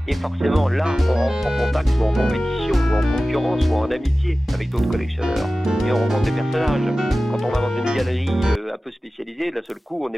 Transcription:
0.10 upright bass F2, snare, hi-hat pedal, ride
0.40 grand piano F#3 A#3 C#4 D#4 F4
0.54 upright bass F#2, ride
0.85 baritone saxophone C#3, alto saxophone F4
0.98 upright bass D#2, baritone saxophone F#3, alto saxophone A#4, snare, hi-hat pedal, ride
1.15 baritone saxophone A#3, alto saxophone C#5
1.28 baritone saxophone G#3, alto saxophone C5
1.42 upright bass C#2, baritone saxophone G#3, alto saxophone B4, ride
1.57 snare
1.72 baritone saxophone B2, alto saxophone D#4, snare
1.85 upright bass B1, baritone saxophone E3, alto saxophone G#4, snare, hi-hat pedal, ride
2.15 baritone saxophone G#3, grand piano G#3 A#3 C#4 E4 F#4, alto saxophone B4, ride
2.29 upright bass F#1, baritone saxophone F#3, alto saxophone A#4, ride
2.58 baritone saxophone E3, alto saxophone G#4
2.73 upright bass A#1, baritone saxophone C#3, alto saxophone E4, snare, hi-hat pedal, ride
3.01 baritone saxophone A#2, alto saxophone D4, ride
3.16 upright bass B1, baritone saxophone B2, alto saxophone D#4, ride
3.61 upright bass D#2, snare, hi-hat pedal, ride
3.90 muted upright bass stroke
4.05 upright bass C#2, ride
4.48 upright bass B1, snare, hi-hat pedal, ride
4.77 grand piano F#3 A#3 C#4 D#4 F4, kick, ride
4.92 upright bass D#2, ride
5.21 baritone saxophone C#3, alto saxophone F4
5.36 upright bass F#2, baritone saxophone D#3, alto saxophone F#4, snare, hi-hat pedal, ride
5.65 baritone saxophone F3, grand piano G#3 A#3 C4 D#4 F#4, alto saxophone A4, ride
5.79 upright bass G#2, baritone saxophone F#3, alto saxophone A#4, ride
5.94 snare
6.09 baritone saxophone F3, alto saxophone G#4, snare
6.23 upright bass C3, baritone saxophone D#3, alto saxophone G4, snare, hi-hat pedal, ride
6.52 baritone saxophone D#3, alto saxophone F#4, ride
6.67 upright bass C#3, baritone saxophone C#3, grand piano G#3 A#3 C#4 D#4 F4, alto saxophone F4, ride
6.97 baritone saxophone D#3, alto saxophone F#4
7.11 upright bass A#2, baritone saxophone F3, alto saxophone G#4, snare, hi-hat pedal, ride
7.39 baritone saxophone F3, alto saxophone A4, ride
7.54 upright bass G#2, baritone saxophone F3, alto saxophone A#4, ride
7.84 baritone saxophone C#3, alto saxophone F4
7.98 upright bass F2, snare, hi-hat pedal, ride
8.27 grand piano G3 A#3 C#4 F4 G4, ride
8.42 upright bass C#2, baritone saxophone G3, alto saxophone A#4, ride

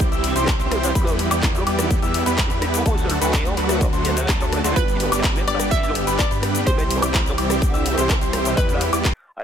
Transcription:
Already playing: analog synth pad E3 G3 C4 G4
0.00 kick, closed hi-hat, shaker
0.12 detuned saw bass C2, supersaw synth G3 C4 E4 G4 E5, grand piano E6, closed hi-hat, shaker
0.24 open hi-hat
0.36 detuned saw bass C2, supersaw synth G3 C4 E4 G4 C5, grand piano C6, closed hi-hat, shaker
0.48 kick, clap, closed hi-hat, shaker
0.60 detuned saw bass C2, supersaw synth G3 C4 E4 G4 C5, grand piano C6, closed hi-hat, shaker
0.72 cross-stick, open hi-hat
0.83 closed hi-hat, shaker
0.95 detuned saw bass E2, analog synth pad E3 G3 B3, supersaw synth G3 B3 E4 G4 B4, grand piano B5, kick, closed hi-hat, shaker
1.07 closed hi-hat, shaker
1.19 open hi-hat
1.31 detuned saw bass E2, supersaw synth G3 B3 E4 G4 D5, grand piano D6, closed hi-hat, shaker
1.43 kick, clap, closed hi-hat, shaker
1.55 closed hi-hat, shaker
1.67 detuned saw bass E2, supersaw synth G3 B3 E4 G4 D5, grand piano D6, open hi-hat
1.79 cross-stick, closed hi-hat, shaker
1.91 kick, closed hi-hat, shaker
2.02 detuned saw bass E2, supersaw synth G3 B3 E4 G4 E5, grand piano E6, closed hi-hat, shaker
2.14 open hi-hat
2.26 detuned saw bass E2, supersaw synth G3 B3 E4 G4 B4, grand piano B5, closed hi-hat, shaker
2.38 kick, clap, closed hi-hat, shaker
2.50 detuned saw bass E2, supersaw synth G3 B3 E4 G4 B4, grand piano B5, closed hi-hat, shaker
2.62 cross-stick, open hi-hat
2.74 closed hi-hat, shaker
2.86 detuned saw bass D2, analog synth pad D3 F#3 A3 F#4, supersaw synth F#3 A3 D4 F#4 A4, grand piano A5, kick, closed hi-hat, shaker
2.98 closed hi-hat, shaker
3.10 open hi-hat
3.21 detuned saw bass D2, supersaw synth F#3 A3 D4 F#4 B4, grand piano B5, closed hi-hat, shaker
3.33 kick, clap, closed hi-hat, shaker
3.45 closed hi-hat, shaker
3.57 detuned saw bass D2, supersaw synth F#3 A3 D4 F#4 B4, grand piano B5, clap, open hi-hat
3.69 cross-stick, closed hi-hat, shaker
3.81 kick, closed hi-hat, shaker
3.93 detuned saw bass D2, supersaw synth F#3 A3 D4 F#4 C5, grand piano C6, closed hi-hat, shaker
4.05 open hi-hat
4.17 closed hi-hat, shaker
4.28 detuned saw bass D2, supersaw synth F#3 A3 D4 F#4 A4, grand piano A5, kick, clap, closed hi-hat, shaker
4.40 detuned saw bass D2, supersaw synth F#3 A3 D4 F#4 A4, grand piano A5, closed hi-hat, shaker
4.53 cross-stick, open hi-hat
4.64 detuned saw bass D2, supersaw synth F#3 A3 D4 F#4 C5, grand piano C6, closed hi-hat, shaker
4.76 detuned saw bass G1, supersaw synth G3 B3 D4 G4 B4, analog synth pad G3 B3 G4, synth pluck B4, grand piano B5, kick, closed hi-hat, shaker
4.88 closed hi-hat, shaker
5.00 open hi-hat
5.12 detuned saw bass G1, supersaw synth G3 B3 D4 G4 D5, grand piano D6, closed hi-hat, shaker
5.24 kick, clap, closed hi-hat, shaker
5.36 closed hi-hat, shaker
5.47 detuned saw bass G1, supersaw synth G3 B3 D4 G4 D5, synth pluck D5, grand piano D6, open hi-hat
5.60 cross-stick, closed hi-hat, shaker
5.71 synth pluck E5, kick, closed hi-hat, shaker
5.83 detuned saw bass G1, supersaw synth G3 B3 D4 G4 E5, grand piano E6, closed hi-hat, shaker
5.95 open hi-hat
6.07 detuned saw bass G1, supersaw synth G3 B3 D4 G4 B4, grand piano B5, closed hi-hat, shaker
6.19 synth pluck D5, kick, clap, closed hi-hat, shaker
6.31 detuned saw bass G2, supersaw synth G3 B3 D4 G4 B4, grand piano B5, closed hi-hat, shaker
6.43 cross-stick, open hi-hat
6.55 closed hi-hat, shaker
6.67 detuned saw bass C2, analog synth pad E3 C4, supersaw synth G3 C4 E4 G4 C5, synth pluck C5, grand piano C6, kick, closed hi-hat, shaker
6.79 closed hi-hat, shaker
6.91 open hi-hat
7.02 detuned saw bass C2, supersaw synth G3 C4 E4 G4 D5, grand piano D6, closed hi-hat, shaker
7.14 kick, clap, closed hi-hat, shaker
7.26 closed hi-hat, shaker
7.38 detuned saw bass C2, supersaw synth G3 C4 E4 G4 D5, grand piano D6, open hi-hat
7.50 cross-stick, closed hi-hat, shaker
7.62 kick, closed hi-hat, shaker
7.74 detuned saw bass C2, supersaw synth G3 C4 E4 G4 E5, grand piano E6, closed hi-hat, shaker
7.86 open hi-hat
7.98 detuned saw bass C2, supersaw synth G3 C4 E4 G4 C5, grand piano C6, closed hi-hat, shaker
8.09 kick, clap, closed hi-hat, shaker
8.21 detuned saw bass C2, supersaw synth G3 C4 E4 G4 C5, grand piano C6, closed hi-hat, shaker
8.33 cross-stick, open hi-hat
8.45 closed hi-hat, shaker
8.57 detuned saw bass E2, supersaw synth G3 B3 E4 G4 B4, analog synth pad B3, synth pluck B4, grand piano B5, kick, closed hi-hat, shaker
8.69 closed hi-hat, shaker
8.81 open hi-hat
8.93 detuned saw bass E2, supersaw synth G3 B3 E4 G4 D5, grand piano D6, closed hi-hat, shaker
9.05 kick, clap, closed hi-hat, shaker

